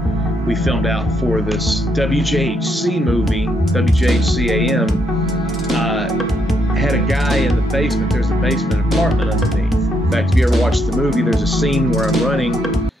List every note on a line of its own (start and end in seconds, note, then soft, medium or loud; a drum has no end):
0.00 3.23 C#3 medium
0.00 3.24 E3 medium
0.00 3.24 F#3 medium
0.00 3.24 A3 medium
0.00 3.24 E4 medium
0.05 0.63 A1 loud
0.05 0.85 A3 loud
0.25 1.05 F#4 medium
0.66 1.04 A1 loud
0.86 1.45 A3 medium
1.06 1.64 G#1 loud
1.06 1.25 F#4 medium
1.26 1.86 F#4 medium
1.46 1.65 A3 medium
1.66 2.44 A1 loud
1.66 2.46 A3 loud
1.87 2.66 F#4 medium
2.47 3.07 A3 medium
2.67 2.86 F#4 medium
2.87 3.28 F#4 medium
3.07 3.27 A1 loud
3.07 3.26 A3 medium
3.27 3.59 F#1 loud
3.27 12.89 C#3 medium
3.27 6.46 E3 medium
3.27 6.46 F#3 medium
3.27 12.89 A3 medium
3.27 4.07 A3 medium
3.27 9.68 E4 medium
3.27 kick loud
3.27 closed hi-hat medium
3.47 4.27 F#4 medium
3.58 3.86 F#2 medium
3.68 closed hi-hat medium
3.88 4.27 C#2 loud
3.88 kick medium
3.88 closed hi-hat medium
3.93 closed hi-hat medium
3.98 closed hi-hat medium
4.03 closed hi-hat medium
4.08 4.67 A3 medium
4.08 snare loud
4.08 closed hi-hat medium
4.28 4.67 F#1 loud
4.28 4.47 F#4 medium
4.28 kick loud
4.48 5.07 F#4 medium
4.48 closed hi-hat medium
4.68 4.87 A3 medium
4.68 closed hi-hat medium
4.88 6.25 F#1 loud
4.88 5.68 A3 loud
4.88 kick loud
4.88 closed hi-hat medium
5.08 5.88 F#4 medium
5.29 closed hi-hat medium
5.49 closed hi-hat medium
5.54 closed hi-hat medium
5.59 closed hi-hat medium
5.64 closed hi-hat medium
5.69 6.29 A3 medium
5.69 snare loud
5.69 closed hi-hat medium
5.89 6.09 F#4 medium
6.09 6.50 F#4 medium
6.09 closed hi-hat medium
6.20 cross-stick loud
6.29 6.49 F#1 loud
6.29 6.48 A3 medium
6.29 kick medium
6.29 closed hi-hat medium
6.50 7.08 A1 loud
6.50 12.89 E3 medium
6.50 9.69 F#3 medium
6.50 7.29 A3 loud
6.50 kick loud
6.50 closed hi-hat medium
6.70 7.49 F#4 medium
6.90 closed hi-hat medium
7.10 7.49 A1 loud
7.10 kick medium
7.10 closed hi-hat medium
7.15 closed hi-hat medium
7.20 closed hi-hat medium
7.25 closed hi-hat medium
7.30 7.89 A3 medium
7.30 snare loud
7.30 closed hi-hat medium
7.50 8.08 G#1 loud
7.50 7.69 F#4 medium
7.50 kick loud
7.70 8.30 F#4 medium
7.70 closed hi-hat medium
7.90 8.09 A3 medium
7.90 closed hi-hat medium
8.11 8.49 A1 loud
8.11 8.90 A3 loud
8.11 kick loud
8.11 closed hi-hat medium
8.31 9.10 F#4 medium
8.51 closed hi-hat medium
8.71 9.10 A1 loud
8.71 kick medium
8.71 closed hi-hat medium
8.91 9.51 A3 loud
8.91 snare loud
8.91 closed hi-hat medium
9.11 9.43 A1 loud
9.11 9.30 F#4 medium
9.11 kick loud
9.22 cross-stick medium
9.32 9.72 F#4 medium
9.32 closed hi-hat medium
9.38 9.51 E3 loud
9.38 closed hi-hat medium
9.42 cross-stick loud
9.42 closed hi-hat medium
9.52 9.71 A1 loud
9.52 9.70 A3 medium
9.52 kick medium
9.52 closed hi-hat medium
9.72 10.03 F#1 loud
9.72 12.89 F#3 medium
9.72 10.51 A3 medium
9.72 12.89 E4 medium
9.72 kick loud
9.72 closed hi-hat medium
9.91 10.71 F#4 medium
10.02 10.31 F#2 medium
10.12 closed hi-hat medium
10.32 10.71 C#2 loud
10.32 kick loud
10.32 closed hi-hat medium
10.37 closed hi-hat medium
10.42 closed hi-hat medium
10.47 closed hi-hat medium
10.52 11.11 A3 medium
10.52 snare loud
10.52 closed hi-hat medium
10.72 11.11 F#1 loud
10.72 10.92 F#4 medium
10.72 kick loud
10.92 11.51 F#4 medium
10.92 closed hi-hat medium
11.12 11.31 A3 medium
11.12 closed hi-hat medium
11.32 12.70 F#1 loud
11.32 12.12 A3 loud
11.32 kick loud
11.32 closed hi-hat medium
11.53 12.32 F#4 medium
11.73 closed hi-hat medium
11.93 closed hi-hat medium
11.98 closed hi-hat medium
12.03 closed hi-hat medium
12.08 closed hi-hat medium
12.13 12.73 A3 medium
12.13 snare loud
12.13 closed hi-hat medium
12.33 12.53 F#4 medium
12.53 12.89 F#4 medium
12.53 closed hi-hat medium
12.64 cross-stick loud
12.74 12.89 F#1 loud
12.74 12.89 A3 medium
12.74 kick medium
12.74 closed hi-hat medium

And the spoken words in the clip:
we filmed out for this WJHC movie, WJHC AM, uh, had a guy in the basement. There's a basement apartment underneath. In fact, if you ever watched the movie, there's a scene where I'm running